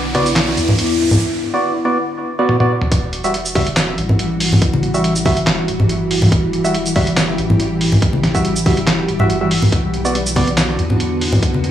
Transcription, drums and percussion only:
0.15 kick loud
0.15 closed hi-hat medium
0.15 high conga medium
0.26 closed hi-hat medium
0.26 shaker soft
0.36 snare loud
0.36 clap medium
0.36 closed hi-hat medium
0.57 closed hi-hat medium
0.57 shaker medium
0.68 low conga medium
0.79 closed hi-hat medium
1.11 low conga medium
1.11 shaker medium
2.49 high tom medium
2.60 high tom medium
2.82 mid tom medium
2.92 kick loud
2.92 closed hi-hat medium
3.13 closed hi-hat medium
3.24 shaker medium
3.34 closed hi-hat medium
3.45 shaker medium
3.55 kick loud
3.55 open hi-hat medium
3.55 high conga medium
3.67 closed hi-hat medium
3.77 snare loud
3.77 clap loud
3.77 closed hi-hat medium
3.77 shaker medium
3.98 closed hi-hat medium
4.09 low conga medium
4.19 closed hi-hat medium
4.40 open hi-hat medium
4.53 low conga medium
4.62 kick loud
4.62 closed hi-hat medium
4.73 high conga medium
4.83 closed hi-hat medium
4.94 shaker medium
5.04 closed hi-hat medium
5.15 shaker medium
5.25 kick loud
5.25 open hi-hat medium
5.25 high conga medium
5.37 closed hi-hat medium
5.47 snare loud
5.47 clap loud
5.47 closed hi-hat medium
5.68 closed hi-hat medium
5.80 low conga medium
5.89 closed hi-hat medium
6.11 open hi-hat medium
6.22 low conga loud
6.32 kick loud
6.32 closed hi-hat medium
6.53 closed hi-hat medium
6.65 shaker medium
6.75 closed hi-hat medium
6.86 shaker medium
6.96 kick loud
6.96 open hi-hat medium
6.96 high conga medium
7.07 closed hi-hat medium
7.17 snare loud
7.17 clap medium
7.17 closed hi-hat medium
7.17 shaker medium
7.38 closed hi-hat soft
7.50 low conga medium
7.60 closed hi-hat medium
7.81 open hi-hat medium
7.92 low conga medium
8.02 kick loud
8.02 closed hi-hat medium
8.13 high conga medium
8.23 snare medium
8.23 closed hi-hat soft
8.35 kick medium
8.35 shaker medium
8.45 closed hi-hat medium
8.56 shaker medium
8.66 kick loud
8.66 open hi-hat medium
8.66 high conga medium
8.77 closed hi-hat medium
8.87 snare loud
8.87 clap medium
8.87 closed hi-hat medium
9.08 closed hi-hat soft
9.19 low conga medium
9.30 closed hi-hat medium
9.51 open hi-hat medium
9.62 low conga medium
9.72 kick loud
9.72 closed hi-hat medium
9.94 closed hi-hat soft
10.05 shaker medium
10.15 closed hi-hat medium
10.26 shaker medium
10.36 kick loud
10.36 open hi-hat medium
10.36 high conga medium
10.48 closed hi-hat medium
10.58 snare loud
10.58 clap medium
10.58 closed hi-hat medium
10.58 shaker medium
10.79 closed hi-hat medium
10.90 low conga medium
11.00 closed hi-hat medium
11.21 open hi-hat medium
11.32 low conga medium
11.43 kick loud
11.43 closed hi-hat medium
11.54 high conga medium
11.64 closed hi-hat medium

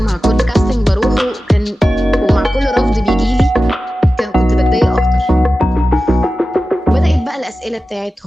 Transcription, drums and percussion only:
0.08 shaker medium
0.24 closed hi-hat medium
0.24 shaker medium
0.39 cross-stick loud
0.39 shaker medium
0.55 kick medium
0.55 shaker medium
0.71 shaker medium
0.87 kick medium
0.87 closed hi-hat medium
0.87 shaker medium
1.03 cross-stick medium
1.03 shaker medium
1.18 clap loud
1.18 shaker medium
1.34 shaker soft
1.50 kick loud
1.50 closed hi-hat medium
1.50 shaker soft
1.66 shaker medium
1.82 kick loud
1.82 shaker medium
1.97 shaker medium
2.13 cross-stick loud
2.13 closed hi-hat medium
2.13 shaker medium
2.29 kick loud
2.29 shaker medium
2.45 cross-stick medium
2.45 shaker medium
2.61 shaker medium
2.77 cross-stick loud
2.77 closed hi-hat medium
2.77 shaker medium
2.92 shaker medium
3.08 shaker medium
3.24 shaker medium
3.39 kick medium
3.39 closed hi-hat medium
3.39 shaker medium
3.55 cross-stick loud
3.55 shaker medium
3.71 clap medium
3.71 shaker medium
3.87 shaker soft
4.03 kick loud
4.03 closed hi-hat medium
4.03 shaker soft
4.19 cross-stick loud
4.19 shaker medium
4.35 shaker medium
4.50 shaker medium
4.66 closed hi-hat medium
4.66 shaker medium
4.82 kick loud
4.82 shaker medium
4.98 cross-stick medium
4.98 shaker medium
5.14 shaker medium
5.29 closed hi-hat medium
5.29 shaker medium
5.45 cross-stick loud
5.45 shaker medium
5.61 kick medium
5.61 snare medium
5.61 shaker medium
5.76 snare medium
5.76 shaker medium
5.92 snare medium
5.92 closed hi-hat medium
5.92 shaker medium
6.08 snare medium
6.08 shaker medium
6.24 snare medium
6.24 shaker medium
6.40 snare medium
6.40 shaker soft
6.55 snare loud
6.55 closed hi-hat medium
6.55 shaker soft
6.71 snare loud
6.71 shaker medium
6.87 snare loud

